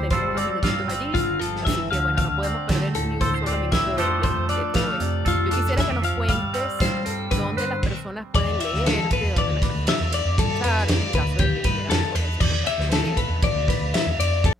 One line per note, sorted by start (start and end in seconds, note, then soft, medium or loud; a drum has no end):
0.00 0.12 C5 soft
0.10 1.92 G3 medium
0.10 0.36 C4 medium
0.10 0.64 F4 medium
0.10 3.21 A4 medium
0.10 0.37 C5 medium
0.10 kick medium
0.10 closed hi-hat medium
0.22 0.44 G1 medium
0.36 0.88 C4 medium
0.36 0.63 D5 medium
0.36 closed hi-hat medium
0.63 0.84 G2 medium
0.63 3.73 F4 medium
0.63 0.88 F5 medium
0.63 kick medium
0.63 snare loud
0.63 closed hi-hat medium
0.88 1.09 G1 medium
0.88 2.44 C4 medium
0.88 1.15 D5 medium
0.88 closed hi-hat medium
1.14 1.36 G1 medium
1.14 1.40 D3 medium
1.14 1.39 F4 medium
1.14 kick medium
1.14 closed hi-hat medium
1.39 1.72 G1 medium
1.39 1.67 F3 medium
1.39 1.66 A4 medium
1.39 closed hi-hat medium
1.56 snare soft
1.65 1.91 E3 medium
1.65 1.90 E5 medium
1.65 kick loud
1.65 snare loud
1.65 closed hi-hat medium
1.78 1.89 G1 medium
1.91 2.23 D2 medium
1.91 3.96 D3 medium
1.91 2.16 F5 medium
1.91 closed hi-hat medium
2.17 2.69 A3 medium
2.17 2.42 F5 medium
2.17 kick loud
2.17 closed hi-hat medium
2.30 2.51 D2 medium
2.42 3.47 C4 medium
2.42 2.68 D5 medium
2.42 closed hi-hat medium
2.68 2.90 D3 medium
2.68 3.96 A3 medium
2.68 2.95 C5 medium
2.68 kick loud
2.68 snare loud
2.68 closed hi-hat medium
2.95 3.16 D2 medium
2.95 3.99 A2 medium
2.95 3.21 A4 medium
2.95 closed hi-hat medium
3.21 3.43 D2 medium
3.21 3.34 A4 medium
3.21 3.46 C5 medium
3.21 kick medium
3.21 closed hi-hat medium
3.34 3.99 C5 soft
3.46 3.79 D2 medium
3.46 3.98 C4 medium
3.46 3.72 D5 medium
3.46 closed hi-hat medium
3.72 3.99 E4 medium
3.72 3.98 E5 medium
3.72 kick loud
3.72 snare loud
3.72 closed hi-hat medium
3.86 3.96 C2 medium
3.97 4.30 F2 medium
3.97 6.01 F3 medium
3.97 4.21 A3 medium
3.97 4.49 D4 medium
3.97 5.76 G4 medium
3.97 5.24 A4 medium
3.97 4.22 C5 medium
3.97 closed hi-hat medium
4.22 4.73 A3 medium
4.22 4.49 C5 medium
4.22 kick medium
4.22 closed hi-hat medium
4.36 4.58 F2 medium
4.49 5.51 D4 medium
4.49 4.75 D5 medium
4.49 closed hi-hat medium
4.74 4.96 F3 medium
4.74 6.00 A3 medium
4.74 5.02 F5 medium
4.74 kick loud
4.74 snare medium
4.74 closed hi-hat medium
4.99 5.21 F2 medium
4.99 6.00 C3 medium
4.99 5.28 D5 medium
4.99 closed hi-hat soft
5.25 5.48 F2 medium
5.25 5.53 F4 medium
5.25 7.57 A4 medium
5.25 kick medium
5.25 closed hi-hat medium
5.51 5.83 F2 medium
5.51 6.01 D4 medium
5.51 5.79 A4 medium
5.51 closed hi-hat medium
5.66 snare soft
5.76 5.90 E4 medium
5.76 6.04 E5 medium
5.76 kick medium
5.76 snare loud
5.76 closed hi-hat medium
5.90 6.11 F2 medium
5.90 6.04 G4 soft
6.02 6.26 F3 medium
6.02 6.28 F5 medium
6.02 closed hi-hat medium
6.16 6.27 F2 medium
6.28 6.40 G2 loud
6.28 9.87 G3 medium
6.28 6.56 F5 medium
6.28 kick loud
6.28 closed hi-hat medium
6.43 6.64 G2 medium
6.54 7.04 C4 medium
6.54 6.82 D5 medium
6.54 closed hi-hat medium
6.79 7.02 G3 medium
6.79 7.80 F4 medium
6.79 7.06 C5 medium
6.79 kick loud
6.79 snare loud
6.79 closed hi-hat medium
7.05 7.28 G2 medium
7.05 9.86 C4 medium
7.05 7.31 A4 medium
7.05 closed hi-hat medium
7.31 7.53 G2 loud
7.31 7.83 D3 medium
7.31 7.57 B4 medium
7.31 kick loud
7.31 closed hi-hat medium
7.57 7.78 G2 medium
7.57 7.80 B4 medium
7.57 7.84 C5 medium
7.57 closed hi-hat medium
7.83 kick loud
7.83 crash medium
8.35 8.56 E2 loud
8.35 8.60 D5 medium
8.35 kick loud
8.35 ride loud
8.60 8.86 E5 medium
8.60 ride medium
8.73 8.94 D2 medium
8.73 snare soft
8.86 9.12 A4 medium
8.86 snare loud
8.86 ride loud
8.98 9.08 E3 medium
9.11 9.38 B4 medium
9.11 kick medium
9.11 ride medium
9.23 9.34 E2 medium
9.36 9.63 D5 medium
9.36 kick loud
9.36 ride loud
9.48 9.59 D2 loud
9.62 9.88 B4 medium
9.62 kick medium
9.62 snare soft
9.62 ride medium
9.75 9.85 D2 medium
9.87 10.14 E5 medium
9.87 snare loud
9.87 ride loud
10.00 10.21 E2 medium
10.12 10.39 D5 medium
10.12 ride medium
10.25 10.36 F2 medium
10.38 10.59 G2 loud
10.38 10.64 A4 medium
10.38 kick loud
10.38 ride loud
10.63 10.84 F2 loud
10.63 10.90 B4 medium
10.63 ride medium
10.78 snare soft
10.88 10.99 F2 loud
10.88 11.15 D5 medium
10.88 snare loud
10.88 ride loud
11.13 11.35 D2 medium
11.13 11.40 B4 medium
11.13 kick medium
11.13 ride medium
11.39 11.50 D2 loud
11.39 11.65 G4 medium
11.39 kick loud
11.39 ride loud
11.64 11.85 G2 medium
11.64 11.90 B4 medium
11.64 kick medium
11.64 snare soft
11.64 ride medium
11.90 12.00 F2 medium
11.90 12.15 A4 medium
11.90 snare loud
11.90 ride loud
12.14 12.35 E2 medium
12.14 12.40 B4 medium
12.14 ride medium
12.40 12.61 E2 loud
12.40 12.66 D5 medium
12.40 kick loud
12.40 crash loud
12.66 12.92 E5 medium
12.66 ride medium
12.78 12.99 D2 medium
12.78 snare soft
12.92 13.18 A4 loud
12.92 snare loud
12.92 ride loud
13.04 13.15 E3 medium
13.17 13.43 B4 medium
13.17 kick medium
13.17 ride medium
13.28 13.39 E2 loud
13.42 13.69 D5 medium
13.42 kick loud
13.42 ride loud
13.55 13.65 D2 loud
13.68 13.94 B4 medium
13.68 kick loud
13.68 snare soft
13.68 ride medium
13.80 13.91 D2 medium
13.94 14.19 E5 medium
13.94 snare loud
13.94 ride loud
14.06 14.16 E2 medium
14.18 14.53 F2 loud
14.18 14.45 D5 medium
14.18 ride medium
14.44 14.53 A4 medium
14.44 kick loud
14.44 ride loud